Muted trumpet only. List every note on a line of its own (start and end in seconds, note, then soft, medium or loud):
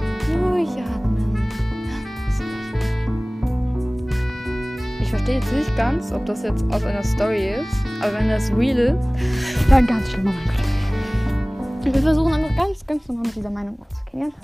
0.01 0.53 F#4 medium
1.35 2.00 A4 medium
2.05 2.36 G4 medium
2.40 2.70 F#4 medium
2.74 3.04 E4 medium
4.09 4.73 B4 medium
4.78 5.09 A4 medium
5.13 5.43 G4 medium
5.46 5.98 F#4 medium
6.82 7.46 A4 medium
7.51 7.82 G4 medium
7.85 8.15 F#4 medium
8.19 8.49 E4 medium
9.54 10.19 B4 medium
10.26 10.55 A4 medium
10.57 10.88 G4 medium
10.92 11.43 F#4 medium
12.28 12.60 A4 medium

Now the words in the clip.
Durchatmen. Ich verstehe jetzt nicht ganz, ob das jetzt aus einer Story ist. Aber wenn das real ist, dann ganz schlimm. Oh mein Gott. Wir versuchen einfach ganz, ganz normal mit dieser Meinung umzugehen.